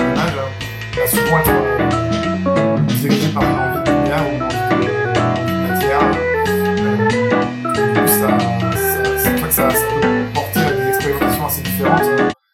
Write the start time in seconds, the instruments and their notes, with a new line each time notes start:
Already playing: tonewheel organ B1 E4, hollow-body jazz guitar G3 B3 C#4
0.16 snare, ride
0.27 tonewheel organ G1, kick, ride
0.60 tonewheel organ A1, kick, hi-hat pedal, ride
0.81 ride
0.92 tonewheel organ B1, kick, ride
0.97 tonewheel organ B4
1.13 tonewheel organ A#4, snare
1.25 tonewheel organ C#2, kick, hi-hat pedal, ride
1.46 hollow-body jazz guitar E3 G#3 D4 F#4, tonewheel organ G#4, kick, ride
1.57 tonewheel organ D2
1.79 hollow-body jazz guitar E3 G#3 D4 F#4
1.90 tonewheel organ E2 E4, kick, hi-hat pedal, ride
2.11 snare
2.23 tonewheel organ F#2 E4, kick, ride
2.46 tonewheel organ C#4
2.55 tonewheel organ A2, hollow-body jazz guitar E3 A3 C#4, hi-hat pedal, mid tom
2.77 mid tom
2.88 tonewheel organ B2, snare
3.09 snare
3.20 tonewheel organ G#2, snare, hi-hat pedal
3.41 hollow-body jazz guitar E3 G#3 D4 F#4, kick, crash
3.53 tonewheel organ E2, kick
3.57 tonewheel organ F#4
3.73 tonewheel organ E2 E4
3.85 tonewheel organ D2 D4, hollow-body jazz guitar E3 G#3 D4 F#4, kick, hi-hat pedal, ride
4.06 ride
4.18 tonewheel organ B1, kick, ride
4.40 tonewheel organ E4
4.50 tonewheel organ A1 F#4, kick, hi-hat pedal, ride
4.70 hollow-body jazz guitar E3 G#3 D4 F#4, ride
4.82 tonewheel organ G#1, kick, ride
4.86 tonewheel organ G#4
5.05 tonewheel organ F#4
5.15 tonewheel organ F#1 E4, hollow-body jazz guitar E3 G#3 D4 F#4, kick, hi-hat pedal, ride
5.35 ride
5.47 tonewheel organ F#2, kick, ride
5.69 tonewheel organ F#4
5.80 tonewheel organ D2 G#4, kick, hi-hat pedal, ride
6.00 hollow-body jazz guitar E3 G#3 D4 F#4, ride
6.12 tonewheel organ E2 B4, kick, ride
6.34 tonewheel organ A4
6.45 tonewheel organ F#2 G#4, kick, hi-hat pedal, ride
6.65 ride
6.77 tonewheel organ G#2, kick, ride
6.99 tonewheel organ A4
7.10 tonewheel organ A#2 B4, kick, hi-hat pedal, ride
7.30 tonewheel organ A#2, hollow-body jazz guitar E3 G#3 D4 F#4, ride
7.42 tonewheel organ B2, kick, ride
7.65 tonewheel organ E4
7.74 tonewheel organ A2 G#4, kick, hi-hat pedal, ride
7.95 hollow-body jazz guitar E3 G#3 D4 F#4, tonewheel organ G#4, ride
8.07 tonewheel organ G#2, kick, ride
8.28 hollow-body jazz guitar E3 G#3 D4 F#4
8.39 tonewheel organ F#2, kick, hi-hat pedal, ride
8.60 tonewheel organ E4, ride
8.71 tonewheel organ E2 G4, kick, ride
8.95 tonewheel organ G4
9.04 tonewheel organ D2, kick, hi-hat pedal, ride
9.25 hollow-body jazz guitar G3 B3 C#4, kick, ride
9.37 tonewheel organ C#2, kick, ride
9.58 hollow-body jazz guitar G3 B3 C#4, tonewheel organ E4
9.69 tonewheel organ B1, kick, hi-hat pedal, ride
9.74 tonewheel organ A4
9.89 tonewheel organ A4, ride
10.02 tonewheel organ A1, hollow-body jazz guitar G3 B3 C#4, kick, ride
10.34 tonewheel organ G1, kick, hi-hat pedal, ride
10.55 tonewheel organ F#4, snare, ride
10.67 tonewheel organ A1 G4, kick, ride
10.87 tonewheel organ A1
10.99 tonewheel organ C#2, kick, hi-hat pedal, ride
11.21 hollow-body jazz guitar E3 G#3 D4 F#4
11.32 tonewheel organ E2, kick, ride
11.64 tonewheel organ F#2, kick, hi-hat pedal, ride
11.85 hollow-body jazz guitar E3 G#3 D4 F#4, tonewheel organ F#4
11.97 tonewheel organ B2 G#4, kick, ride
12.17 hollow-body jazz guitar E3 G#3 D4 F#4, ride
12.29 tonewheel organ A2, kick, hi-hat pedal, ride